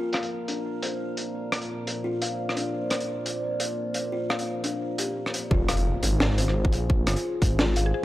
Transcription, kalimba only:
Already playing: F4
0.14 F5
0.48 D4
0.83 C5
2.04 F4
2.22 F5
2.56 D4
2.91 C5
4.12 F4
4.30 F5
4.64 D4
4.99 G4
5.51 F4
5.69 F5
6.03 D#4
6.38 C5
7.59 F4
7.77 F5

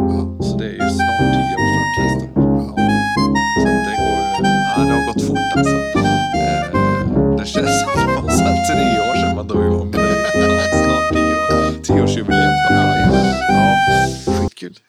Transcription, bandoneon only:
0.80 F5
0.99 G5
1.57 A#5
2.77 G5
2.88 G#5
3.17 C6
3.35 A#5
3.65 G#5
3.93 G5
4.34 A#5
4.44 G5
4.73 G#5
5.35 G5
5.56 F5
5.66 D#5
5.96 D5
6.04 G5
6.33 F5
6.62 D5
6.74 C5
7.55 D#5
7.66 F5
7.87 C#5
7.97 A#4
8.07 C5
8.28 E5
8.38 F5
9.97 D#5
11.15 D#5
12.31 F#5
13.13 G5
13.23 F#5
13.32 E5
13.41 F#5
13.49 G5

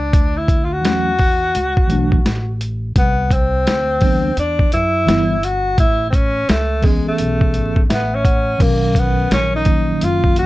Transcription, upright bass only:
0.13 D2
0.84 E2
1.55 C#2
1.90 B1
2.25 A1
2.96 C2
3.66 D2
4.37 E2
4.73 F#2
5.07 G1
5.78 A1
6.49 C#2
7.07 muted upright bass stroke
7.19 B1
7.55 G#1
7.90 A1
8.60 B1
9.31 A#1
10.02 F#1

